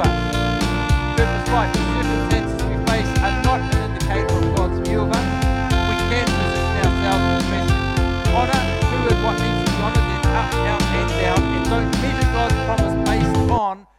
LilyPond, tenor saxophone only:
\new Staff \with { instrumentName = "Tenor saxophone" } { \time 4/4 \key f \major \tempo 4 = 106 f'8 f'8 d'4 c'8 c'8 d'8 c'8 | c'8 c'2. r8 | r4 c'4 f'4 g'4 | f'4. g'8 f'8 e'8 e'8 d'8 |
f'8 f'8 d'4 c'8 d'8 d'8 e'8 | d'8 c'2. r8 | }